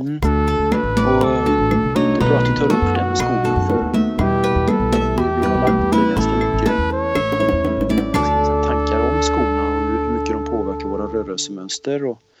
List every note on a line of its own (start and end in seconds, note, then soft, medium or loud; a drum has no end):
0.22 0.58 D2 medium
0.22 0.71 D3 medium
0.22 0.71 A3 medium
0.22 0.72 D4 medium
0.22 0.72 F#4 medium
0.22 0.74 A4 medium
0.22 high bongo medium
0.22 high conga soft
0.22 claves medium
0.47 0.95 A4 medium
0.47 high bongo soft
0.47 high conga soft
0.59 0.71 D2 medium
0.72 1.20 D3 soft
0.72 1.21 A3 soft
0.72 1.21 D4 medium
0.72 1.22 F#4 medium
0.72 1.25 B4 medium
0.72 high bongo medium
0.72 high conga medium
0.72 claves medium
0.83 1.19 A1 medium
0.97 1.45 D5 medium
0.97 high bongo soft
0.97 high conga medium
1.21 1.57 D2 medium
1.21 1.97 A4 medium
1.21 muted nylon-string guitar stroke medium
1.21 high bongo medium
1.21 high conga soft
1.46 1.70 A3 medium
1.46 1.71 D4 medium
1.46 1.70 F#4 medium
1.46 1.94 A4 medium
1.46 high bongo soft
1.46 high conga soft
1.59 1.82 A1 medium
1.71 1.95 D3 soft
1.71 1.95 A3 soft
1.71 1.95 D4 soft
1.71 1.94 F#4 medium
1.71 high bongo soft
1.71 low bongo medium
1.71 high conga medium
1.71 claves medium
1.83 2.18 C2 medium
1.95 2.20 A3 medium
1.95 2.20 D4 medium
1.95 2.19 D#4 medium
1.95 2.19 F#4 medium
1.95 2.20 C#5 medium
1.95 high conga medium
2.20 2.56 B1 medium
2.20 2.69 B2 medium
2.20 2.68 D#3 medium
2.20 2.69 A3 medium
2.20 2.70 B3 medium
2.20 2.69 D#4 medium
2.20 2.70 F#4 medium
2.20 2.72 B4 medium
2.20 high bongo medium
2.20 high conga soft
2.45 high bongo soft
2.45 high conga soft
2.45 claves soft
2.57 2.69 B1 medium
2.69 3.18 D#3 soft
2.69 3.18 A3 soft
2.69 3.19 B3 medium
2.69 3.18 F#4 medium
2.69 3.19 F#4 medium
2.69 2.97 A4 medium
2.69 high bongo medium
2.69 high conga medium
2.82 3.17 F#2 medium
2.95 3.94 F#4 medium
2.95 high bongo soft
2.95 high conga soft
3.19 3.54 B1 medium
3.19 3.44 D#5 medium
3.19 muted nylon-string guitar stroke medium
3.19 high bongo medium
3.19 high conga soft
3.19 claves medium
3.44 3.67 D#3 soft
3.44 3.68 A3 soft
3.44 3.68 B3 medium
3.44 3.68 F#4 medium
3.44 3.93 A4 medium
3.44 high bongo soft
3.44 high conga soft
3.56 3.80 F#2 medium
3.68 3.92 D#3 soft
3.68 3.93 A3 soft
3.68 3.93 B3 soft
3.68 3.92 F#4 medium
3.68 high bongo soft
3.68 low bongo medium
3.68 high conga soft
3.81 4.17 D#2 medium
3.93 4.18 D#3 medium
3.93 4.18 A3 medium
3.93 4.18 B3 medium
3.93 4.17 F#4 medium
3.93 4.42 E5 medium
3.93 high conga medium
4.18 4.54 E2 medium
4.18 4.67 B2 medium
4.18 4.66 E3 medium
4.18 4.67 G3 medium
4.18 4.68 B3 medium
4.18 4.68 E4 medium
4.18 4.71 G4 medium
4.18 high bongo medium
4.18 high conga soft
4.18 claves medium
4.43 4.92 B4 medium
4.43 high bongo soft
4.43 high conga soft
4.55 4.67 E2 medium
4.68 5.16 E3 soft
4.68 5.16 G3 soft
4.68 5.17 B3 medium
4.68 5.18 E4 soft
4.68 5.20 A4 medium
4.68 high bongo soft
4.68 high conga medium
4.68 claves medium
4.79 5.15 B1 medium
4.93 5.41 E5 medium
4.93 high bongo soft
4.93 high conga loud
5.17 5.52 E2 medium
5.17 5.94 G4 medium
5.17 muted nylon-string guitar stroke soft
5.17 high bongo medium
5.17 high conga soft
5.42 5.65 E3 medium
5.42 5.67 G3 medium
5.42 5.66 B3 medium
5.42 5.66 E4 medium
5.42 5.91 B4 medium
5.42 high bongo soft
5.42 high conga soft
5.54 5.78 B1 medium
5.67 5.91 E3 soft
5.67 5.91 G3 soft
5.67 5.91 B3 medium
5.67 5.91 E4 medium
5.67 high bongo soft
5.67 low bongo medium
5.67 high conga medium
5.67 claves medium
5.79 6.14 E2 medium
5.92 6.15 E3 soft
5.92 6.16 G3 medium
5.92 6.16 B3 medium
5.92 6.16 E4 medium
5.92 6.17 B4 medium
5.92 high conga medium
6.16 6.52 A1 medium
6.16 6.64 E3 medium
6.16 6.65 A3 medium
6.16 6.65 C#4 medium
6.16 6.65 E4 medium
6.16 6.66 E4 medium
6.16 6.69 A4 medium
6.16 high bongo medium
6.16 high conga soft
6.41 high bongo soft
6.41 high conga soft
6.41 claves medium
6.53 6.65 A1 medium
6.65 7.14 E3 soft
6.65 7.15 A3 soft
6.65 7.15 C#4 soft
6.65 7.15 E4 medium
6.65 7.14 A4 medium
6.65 6.91 B4 medium
6.65 high bongo medium
6.65 high conga medium
6.78 7.13 E2 medium
6.90 7.87 C#5 loud
6.90 high bongo soft
6.90 high conga soft
7.15 7.51 A1 medium
7.15 7.39 E5 medium
7.15 muted nylon-string guitar stroke medium
7.15 high bongo medium
7.15 high conga soft
7.15 claves medium
7.32 high bongo medium
7.39 7.64 A3 soft
7.39 7.64 C#4 medium
7.39 7.63 E4 medium
7.39 7.88 C#5 medium
7.39 high conga soft
7.49 7.76 E2 medium
7.49 low bongo medium
7.64 7.88 E3 soft
7.64 7.89 A3 soft
7.64 7.89 C#4 soft
7.64 7.89 E4 medium
7.64 low bongo medium
7.64 high conga soft
7.77 8.12 A1 medium
7.81 low bongo medium
7.89 8.13 A3 medium
7.89 8.14 C#4 medium
7.89 8.13 E4 medium
7.89 8.14 D5 medium
7.89 high conga medium
7.98 low bongo loud
8.13 11.23 D2 medium
8.13 11.63 D3 medium
8.13 11.64 A3 medium
8.13 11.24 D4 medium
8.13 11.66 D4 medium
8.13 11.24 A4 medium
8.13 11.25 D5 medium
8.13 low bongo medium
8.13 low conga medium
8.13 claves medium
8.17 11.67 F#4 medium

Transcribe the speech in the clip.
Mm. Och eh, det är bra att du tar upp det med skorna för eh, vi, vi har lagt ganska mycket eh, ska man säga, tankar om skorna och hur, hur mycket de påverkar våra rörelsemönster. Och